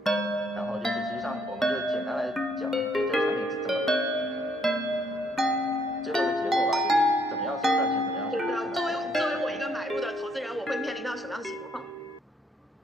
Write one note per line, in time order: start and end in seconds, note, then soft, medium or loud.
0.06 0.67 G#3 medium
0.06 2.72 C5 medium
0.06 0.80 D#5 loud
0.85 1.45 A#3 medium
0.85 1.57 F5 loud
1.62 2.21 C4 medium
1.62 2.70 D#5 loud
2.36 2.96 C#4 medium
2.73 2.92 C5 loud
2.95 3.12 G#4 loud
3.14 3.73 D#4 medium
3.14 3.67 A#4 loud
3.69 3.87 C#5 loud
3.88 4.47 C4 medium
3.88 4.60 D#5 loud
4.64 5.23 A#3 medium
4.64 5.35 D#5 loud
5.38 5.98 C#4 medium
5.38 6.11 G5 loud
6.14 6.74 F4 loud
6.14 7.59 G#4 medium
6.14 6.50 F5 loud
6.52 6.70 G5 loud
6.73 6.90 A#5 loud
6.90 7.49 D#4 medium
6.90 7.60 G#5 loud
7.64 8.23 C#4 medium
7.64 9.11 A#4 medium
7.64 8.73 G5 loud
8.39 9.00 F4 medium
8.76 9.13 F5 loud
9.15 9.76 D#4 medium
9.15 10.64 C5 medium
9.15 11.41 D#5 loud
9.90 10.52 G#4 medium
10.67 11.29 D#4 medium
10.67 12.18 A#4 soft
11.45 12.07 G4 medium